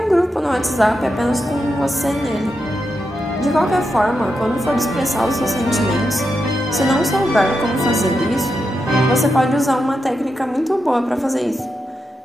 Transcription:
0.48 C2 G2 C3 G3 C4 D#4 G4 C5 G5
0.62 D#3 C4 D#4 C5
0.75 F3 G3 C4 F4 G4 F5
0.88 D#3 C4 D#4 C5
1.01 C2 G3 C4 G4 D#5 G5
1.15 D#3 C4 D#4 C5
1.27 G3 C4 G4 D#5 G5
1.41 D#3 C4 D#4 C5 G5
1.53 A#1 A#2 G3 A#3 D4 G4 A#4 D5 A#5
1.67 D3 A#3 A#4
1.80 G3 A#3 D4 G4 A#4 A#5
1.93 D3 A#3 C4 D4 A#4 C5 C6
2.06 A#1 G3 D4 G4 A#4 D5 D6
2.20 D3 A#3 D4 A#4
2.33 G3 D4 G4 D5
2.45 D3 A#3 A#4 G5 A#5
2.58 G#1 G#2 D#3 G3 G#3 C4 D#4 G4 C5 C6
2.72 D#3 G3 C4 G#4
2.85 G3 G#3 C4 D#4 G4
2.97 D#3 G3 C4 D#4 G4 G#4 G5
3.10 G#1 G3 G#3 D#4 G4 G#4 F5 G#5
3.23 D#3 G3 C4 G#4 C5
3.36 G3 G#3 D#4 G4 D#5
3.48 D#3 G3 C4 G#4 G#5
3.61 F1 F2 D3 F3 G#3 D4 F4 D5
3.74 D3 F3 D4 G#4
3.87 F3 G#3 D4 F4
4.00 D3 F3 D4 G#4
4.12 F1 F3 G#3 F4 G#4 C5
4.25 D3 F3 D4 G#4 D5
4.38 F3 G#3 F4 G#4
4.51 D3 F3 D4 G#4 G#5
4.64 G1 G2 D3 G3 B3 D4 G4 B4 G5
4.77 D3 G3 D4 G4
4.90 D3 F3 B3 D4 F4 G4 F5
5.02 G3 D4 G4
5.15 G1 D3 G3 B3 D4 G4 B4 D5 G5
5.28 G3 D4 G4 D5
5.41 D3 G3 B3 D4 G4 G5
5.54 G3 D4 G4 B5
5.66 G#1 G#2 D#3 G#3 A#3 C4 D#4 A#4 D5 A#5
5.80 D#3 G#3 C4 G#4
5.92 G#3 C4 D#4 C5 C6
6.06 D#3 G#3 C4 D#4 G#4
6.18 G#1 G#3 C4 D4 D#4 C5 D5 D6
6.31 D#3 G#3 C4 D#4 G#4
6.44 G#3 C4 D#4 C5 C6
6.57 D#3 G#3 C4 G#4 C6
6.70 G1 G2 D3 G3 B3 D4 F4 G4 B4 D5 B5
6.78 G2
6.84 D3 F3 B3 D4 F4
6.93 G2 D4
6.97 G2 D3 G3 B3 G4
7.09 F3 B3 C4 D4 F4 C5 C6
7.16 G2
7.22 G1 D3 G3 B3 D4 G4 B4 D5 D6
7.31 G2
7.36 G2 F3 B3 D4 F4
7.47 G2 D3 G3 B3 G4
7.55 G2
7.62 G2 F3 B3 C4 D4 F4 C5 G5 C6
7.70 G2
7.76 G1 G2 D3 G3 B3 D4 F4 G4 B4 D5 F5 B5
7.86 G2 B3 F4 G5
7.90 G2 F3 D4
7.99 G2 D3 G3 B3 G4 F5
8.08 G2
8.15 G2 F3 B3 C4 D4 F4 C5 G5 C6
8.23 G2
8.29 G1 G2 D3 G3 B3 G4 B4 F5 B5
8.39 G2
8.43 G2 F3 B3 D4 F4 D5
8.55 G2 D3 G3 B3 G4
8.64 G2
8.72 G2 F3 B3 D4 F4
8.81 C3 C4
8.86 C2 C3 D#3 G3 C4 D#4 G4 C5 G5 C6, tam-tam
8.92 D#5

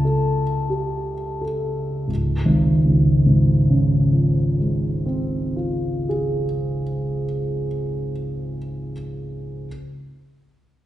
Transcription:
Already playing: C#2 A5
0.05 A4
0.70 G4
1.41 A4
2.08 C#1
2.45 G#1
2.85 C#2
3.26 G#2
3.70 C#3
4.13 F3
4.59 G#3
5.06 C4
5.56 F4
6.09 G#4

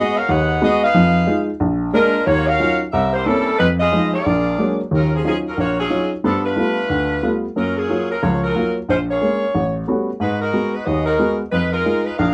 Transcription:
Already playing: G#3 B3 F#4 G#4 D#5
0.17 C#4 F#4 A#4 F5
0.29 D#2 D#4 G#4 B4 F#5
0.61 G#3 B3 F#4 G#4 D#5
0.84 D#4 G#4 B4 F5
0.94 F2 F3
1.27 G#3 D#4 F4
1.60 A#1
1.93 G#3 A#3 D4 F4 A#4
2.26 D#2 A#3 F4 F#4 C#5
2.47 C#4 F#4 A#4 F5
2.60 F#3 C#4 D#4 F4
2.92 C2 C#4 G4 A#4 E5
3.13 A#3 E4 G4 C5
3.25 G3 A#3 C4 C#4 E4 A4
3.59 F2 G#3 D#4 F4 B4
3.80 B3 F4 G#4 D#5
3.92 F3 G#3 D#4
4.13 A#3 F4 G#4 D5
4.26 A#1
4.58 F#3 G#3 A#3 D4
4.91 D#2 D#3 C#4
4.95 F#3 F4 A#4
5.15 F3 A#3 C#4 G#4
5.24 F3 F#3 A#3 C#4 D#4 F4 G#4
5.48 F#3 C#4 F4 A#4
5.57 A#1 A#3 F4 F#4 C#5
5.80 F#3 C#4 F4 G#4
5.90 F#3 C#4 D#4 F4
6.24 G2 F3 B3 D4 A4
6.45 A3 D4 F4 B4
6.56 G3 A3 B3 F4
6.90 D2
7.23 G3 A3 B3 F4
7.56 F#2 F#3 A#3 C#4 F4 A#4
7.78 F#3 C#4 F4 G#4
7.89 F#3 A#3 F4
8.11 F#3 C#4 F4 A#4
8.23 C#2 F3 A#3 F4 F#4 C#5
8.44 F#3 C#4 F4 A#4
8.55 F#3 A#3 F4
8.89 A#1 G#3 C#4 F4 C5
9.10 A#3 F4 G#4 C#5
9.21 G#3 A#3 C#4
9.55 A1
9.88 G3 A3 B3 C#4 F#4
10.20 G#2 G#3 D#4 F#4 B4
10.41 G#3 D#4 F#4 A#4
10.53 G#3 B3 F#4
10.74 G#3 D#4 F#4 B4
10.86 D#2 B3 F#4 G#4 D#5
11.06 G#3 D#4 F#4 A#4
11.19 G#3 B3 F#4
11.51 F2 G#3 D#4 F4 B4
11.72 G#3 D#4 F4 A#4
11.85 G#3 D#4 F4
12.05 G#3 D#4 F4 B4
12.18 A#1 D4 G#4 A#4 F5

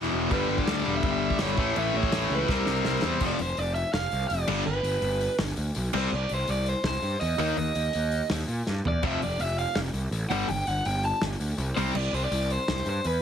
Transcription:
Already playing: E2 B2 E3
0.13 E1
0.30 G1 G2 D3 G3 B4, kick, crash
0.49 G1
0.58 D5, kick
0.67 D2, snare, crash
0.84 E1 G2 D3 G3
0.96 E5
1.03 G1 E5, kick, crash
1.30 kick
1.38 G1 G2 D3 G3 C#5, snare, crash
1.56 A1 A2 E3 A3, kick
1.76 A1 E5, crash
1.94 A1 C#5
2.03 kick
2.11 A1 A2 E3 A3, snare, crash
2.30 C#2
2.35 B4
2.48 C2 C3 G3 C4, kick, snare
2.52 A#4
2.66 C2, snare
2.85 C2, snare
3.02 E2 C3 G3 C4, snare
3.08 C5
3.20 F1 F2 C3 F3, kick, crash
3.25 D5
3.39 F1 C5, open hi-hat
3.57 F1 D5, open hi-hat
3.75 E5, open hi-hat
3.93 F1 F5, snare, open hi-hat
4.12 C2, open hi-hat
4.28 F1 D5, open hi-hat
4.48 G1 G2 D3 G3, crash
4.65 G1 B4
4.83 G1, open hi-hat
5.02 G1, open hi-hat
5.21 open hi-hat
5.39 G1, snare, open hi-hat
5.57 D2, open hi-hat
5.75 B1, open hi-hat
5.93 C2 C3 G3 C4, crash
5.98 C5
6.12 C2 D5
6.29 C2, open hi-hat
6.34 C5
6.48 C2 D5, open hi-hat
6.66 C5, open hi-hat
6.83 C2 C5, snare, open hi-hat
7.02 G2, open hi-hat
7.20 E2 D#5, open hi-hat
7.38 D#2 D#3 A#3 D#4, open hi-hat
7.57 D#2 D#5, open hi-hat
7.75 D#2, open hi-hat
7.93 D#2, open hi-hat
8.12 open hi-hat
8.30 D#2, snare, open hi-hat
8.48 A#2, open hi-hat
8.67 G2, snare
8.85 E2 D5, floor tom
9.03 F1 F2 C3 F3 E5, kick, crash
9.22 F1 D5, open hi-hat
9.39 F1 E5, open hi-hat
9.58 F5, open hi-hat
9.75 F1, snare, open hi-hat
9.93 C2, open hi-hat
10.11 A1, open hi-hat
10.30 G1 G2 D3 G3 F#5, open hi-hat
10.48 G1 G5, open hi-hat
10.67 G1 F#5, open hi-hat
10.85 G1 G5, open hi-hat
11.03 A5, open hi-hat
11.22 G1, snare, open hi-hat
11.40 D2, open hi-hat
11.58 C2, open hi-hat
11.76 C2 C3 G3 C4 C5, open hi-hat
11.95 C2 D5, crash
12.13 C2 C5, open hi-hat
12.25 D5
12.31 C2, open hi-hat
12.50 C5, open hi-hat
12.68 C2, snare, open hi-hat
12.86 G2 C5, open hi-hat
13.04 E2 B4, open hi-hat

